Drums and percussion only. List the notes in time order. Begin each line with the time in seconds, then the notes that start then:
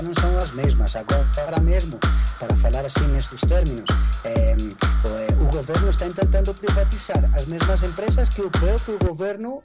0.06 closed hi-hat
0.17 kick, clap, closed hi-hat
0.29 closed hi-hat
0.41 open hi-hat
0.52 closed hi-hat
0.64 kick, closed hi-hat
0.75 closed hi-hat
0.87 open hi-hat
0.99 closed hi-hat
1.10 kick, clap, closed hi-hat
1.22 closed hi-hat
1.34 open hi-hat
1.45 closed hi-hat
1.57 kick, closed hi-hat
1.68 closed hi-hat
1.80 open hi-hat
1.92 closed hi-hat
2.03 kick, clap, closed hi-hat
2.15 closed hi-hat
2.27 open hi-hat
2.38 closed hi-hat
2.50 kick, closed hi-hat
2.61 closed hi-hat
2.73 open hi-hat
2.85 closed hi-hat
2.96 kick, clap, closed hi-hat
3.08 closed hi-hat
3.20 open hi-hat
3.31 closed hi-hat
3.43 kick, closed hi-hat
3.55 closed hi-hat
3.66 open hi-hat
3.78 closed hi-hat
3.89 kick, clap, closed hi-hat
4.01 closed hi-hat
4.13 open hi-hat
4.24 closed hi-hat
4.36 kick, closed hi-hat
4.47 closed hi-hat
4.59 open hi-hat
4.71 closed hi-hat
4.82 kick, clap, closed hi-hat
4.94 closed hi-hat
5.06 open hi-hat
5.17 closed hi-hat
5.29 kick, closed hi-hat
5.41 closed hi-hat
5.52 open hi-hat
5.64 closed hi-hat
5.75 kick, clap, closed hi-hat
5.87 closed hi-hat
5.99 open hi-hat
6.10 closed hi-hat
6.22 kick, closed hi-hat
6.34 closed hi-hat
6.45 open hi-hat
6.57 closed hi-hat
6.68 kick, clap, closed hi-hat
6.80 closed hi-hat
6.92 open hi-hat
7.03 closed hi-hat
7.15 kick, closed hi-hat
7.27 closed hi-hat
7.38 open hi-hat
7.50 closed hi-hat
7.61 kick, clap, closed hi-hat
7.73 closed hi-hat
7.85 open hi-hat
7.96 closed hi-hat
8.08 kick, closed hi-hat
8.20 closed hi-hat
8.31 open hi-hat
8.43 closed hi-hat
8.55 kick, clap, closed hi-hat
8.66 closed hi-hat
8.78 open hi-hat
8.89 closed hi-hat
9.01 kick, closed hi-hat